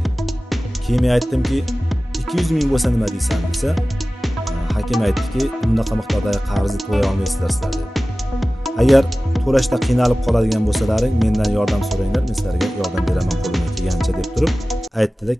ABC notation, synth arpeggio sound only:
X:1
M:4/4
L:1/16
Q:"Swing 16ths" 1/4=129
K:Clyd
V:1 name="Synth arpeggio sound"
z E E z2 B, z4 E E z2 B, z | z3 E E z2 B, z4 E E z2 | B, z4 E E z2 B, G z e z E E | E z4 B, z2 E E z4 B, z |
z E E z4 B, z2 E E z4 | B, z2 E E z4 B, z2 E E z2 | z2 B, z2 E E z4 z B, z E E | E z4 B, z2 E E z4 B, z |]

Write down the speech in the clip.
dedi. Keyin men aytdimki ikki yuz ming bo'lsa nima deysan desa Э, hakim aytdiki bunaqa miqdordagi qarzni to'lay olmaysizlar sizlar dedi. Agar to'lashda qiynalib qoladigan bo'lsalaring mendan yordam so'ranglar men sizlarga yordam beraman qo'limdan kelgancha deb turib aytdida